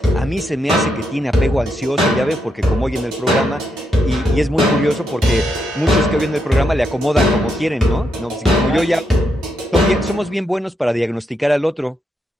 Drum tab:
CC |----------------|----------------|x---------------|----------------|
HH |x-x-x-x-x-xxx-x-|x-xxx-xxx-x-x-xx|--x-x-xxx-xxx-x-|x-xxx-xxx-xxx-x-|
SD |----o-------o---|----o----o--o---|----o-------o---|----o-------o---|
BD |o-------o-------|o-------o-o-----|o---o---o---o---|o---o---o---o---|